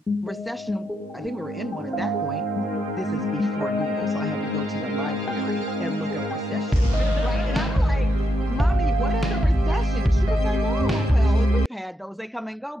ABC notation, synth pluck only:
X:1
M:4/4
L:1/8
Q:1/4=144
K:Ab
V:1 name="Synth pluck"
A, A g A, A g3 | g2 A g A, A g A, | A, A g A, A g3 | g2 A g A, A g A, |
z8 | z8 | z8 |]